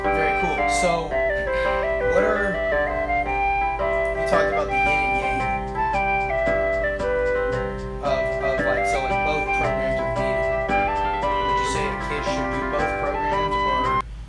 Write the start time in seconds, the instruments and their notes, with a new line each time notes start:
Already playing: kora C4 E4 G4
0.04 kora G2, flute G5
0.22 kora E5
0.40 kora D5
0.58 kora D3, flute F5
0.75 kora C5
1.11 kora C3, flute E5
1.30 flute D5
1.47 kora E4, flute C5
1.65 kora G3 C4
1.83 flute E5
2.01 kora G4, flute B4
2.18 kora G2
2.36 flute D5, kora E5
2.54 kora D5, flute E5
2.72 kora D3, flute D5
2.87 kora C5, flute E5 F5
3.08 flute F5
3.25 kora C3, flute G5
3.61 kora E4
3.79 kora G3 C4, flute E5
4.15 kora G4, flute E5
4.33 upright bass G1, kora G2, flute D5, shaker
4.52 flute F5
4.60 shaker
4.68 kora E5, flute G5
4.86 upright bass G1, kora G3, shaker
5.05 shaker
5.14 shaker
5.22 kora C5, flute G5, shaker
5.40 upright bass C2, kora C3 C4, shaker
5.67 shaker
5.75 kora E4, flute A5
5.93 upright bass C2, kora G3, flute G5, shaker
6.20 shaker
6.29 kora G4, flute E5
6.37 shaker
6.46 upright bass G1, kora G2, shaker
6.73 shaker
6.82 flute D5, kora E5
6.99 upright bass G1, kora G3, flute B4, shaker
7.18 shaker
7.26 shaker
7.35 kora C4, shaker
7.52 upright bass C2, kora C3 C4, shaker
7.78 shaker
8.05 upright bass C2, kora G3, flute E5, shaker
8.32 shaker
8.41 kora G4, flute E5
8.50 shaker
8.58 upright bass G1, kora G2, flute D5, shaker
8.77 flute F5
8.84 shaker
8.93 kora E5, flute G5
9.10 upright bass G1, kora G3, shaker
9.29 shaker
9.46 kora C5, flute G5, shaker
9.63 upright bass C2, kora C3 C4, flute E5, shaker
9.91 shaker
9.99 kora E4
10.16 upright bass C2, kora G3, flute E5, shaker
10.42 shaker
10.51 kora G4
10.60 shaker
10.68 upright bass G1, kora G2 D5, flute G5, shaker
10.78 kora F5, shaker
10.87 kora E5, flute A5
10.96 kora G5, shaker
11.04 kora F5
11.13 kora E5
11.22 upright bass G1, kora G3 D5, flute B5, shaker
11.31 kora C5
11.40 kora B4
11.48 kora C5, shaker
11.57 kora B4
11.66 kora A4
11.75 upright bass C2, kora C3 G4, shaker
11.83 kora F4
11.92 kora G4
12.00 kora E4, shaker
12.09 kora F4
12.18 kora E4
12.26 upright bass C2, kora G3 G4, shaker
12.36 kora F4
12.44 kora G4
12.52 kora E4, shaker
12.62 kora F4
12.70 kora G4
12.78 upright bass G1, kora G2, flute G5, shaker
13.05 shaker
13.14 kora E5, flute A5
13.31 upright bass G1, kora G3, flute B5, shaker
13.50 flute B5, shaker
13.59 shaker
13.66 kora C5, shaker
13.84 upright bass C2, kora C3 C4, flute C6, shaker